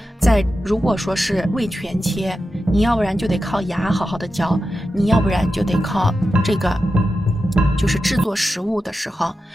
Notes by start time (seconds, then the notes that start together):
0.22 taiko, taiko high
0.83 taiko high
1.32 taiko high
1.45 taiko high
1.94 taiko high
2.06 taiko high
2.54 taiko high
2.67 taiko, taiko high
3.16 taiko high
3.29 taiko high
3.78 taiko high
3.90 taiko high
4.38 taiko high
4.51 taiko high
5.00 taiko high
5.12 taiko, taiko low-mid, taiko high, high woodblock
5.42 taiko high
5.61 taiko high
5.73 taiko high, high woodblock
6.04 taiko low-mid
6.22 taiko high
6.34 taiko low-mid, taiko high, high woodblock
6.66 taiko, high woodblock
6.83 taiko high
6.95 taiko, taiko low-mid, taiko high, high woodblock
7.26 taiko low-mid
7.44 taiko high
7.56 taiko, taiko mid, taiko high, high woodblock
7.87 taiko high
8.05 taiko high
8.17 taiko high, high woodblock